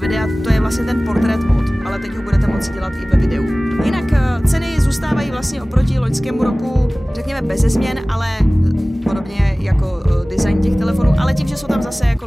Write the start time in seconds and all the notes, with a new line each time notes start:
Already playing: B3 D#4 F#4 G#4 B4
0.16 E2, closed hi-hat
0.37 closed hi-hat
0.47 D#2 A#3 D4 A#4, kick, closed hi-hat
0.51 F4 G4
0.70 closed hi-hat
0.83 closed hi-hat
1.03 closed hi-hat
1.14 D5, snare, closed hi-hat
1.36 closed hi-hat
1.49 G2, kick, closed hi-hat
1.69 closed hi-hat
1.82 C5, closed hi-hat
2.09 A4
2.15 A#4, closed hi-hat
2.32 D2, kick, closed hi-hat
2.48 snare, closed hi-hat
2.68 closed hi-hat
2.80 D#2 A#4, closed hi-hat
3.01 closed hi-hat
3.10 D2 A3 D4 F4, kick, closed hi-hat
3.15 A#3 G4 A4
3.33 closed hi-hat
3.47 G4, closed hi-hat
3.66 closed hi-hat
3.78 A4, snare, closed hi-hat
4.12 F2, kick, closed hi-hat
4.33 closed hi-hat
4.41 A4, kick, closed hi-hat
4.48 A#4
4.65 closed hi-hat
4.78 kick, closed hi-hat
4.98 C2, closed hi-hat
5.11 snare, closed hi-hat
5.31 closed hi-hat
5.44 C#2, closed hi-hat
5.63 closed hi-hat
5.76 C2, kick, closed hi-hat
5.95 closed hi-hat
6.09 D#3 A#3 D4 G4, closed hi-hat
6.29 A4, closed hi-hat
6.41 snare, closed hi-hat
6.62 closed hi-hat
6.75 A#4, kick, closed hi-hat
6.95 D2 C5, closed hi-hat
7.08 D5, closed hi-hat
7.40 D#3 A#3 D4 A#4, closed hi-hat
7.60 A4, kick, closed hi-hat
7.74 G4, snare, closed hi-hat
7.95 closed hi-hat
8.07 F#1, closed hi-hat
8.28 closed hi-hat
8.39 F1 G3 A#3 D#4, kick, closed hi-hat
8.74 closed hi-hat
8.93 closed hi-hat
9.05 snare, closed hi-hat
9.39 kick, closed hi-hat
9.59 G1, closed hi-hat
9.72 kick, closed hi-hat
9.92 closed hi-hat
10.05 A4, kick, closed hi-hat
10.25 A#4, closed hi-hat
10.37 E1 F#3 G#3 D#4, snare, closed hi-hat
10.69 E2 B4, closed hi-hat
10.88 C#5, closed hi-hat
11.02 D#2 D3 F3 G3 D#5, kick, closed hi-hat
11.23 closed hi-hat
11.35 C5, closed hi-hat
11.55 D5, closed hi-hat
11.68 D#5, snare, closed hi-hat
11.89 closed hi-hat
12.03 kick, closed hi-hat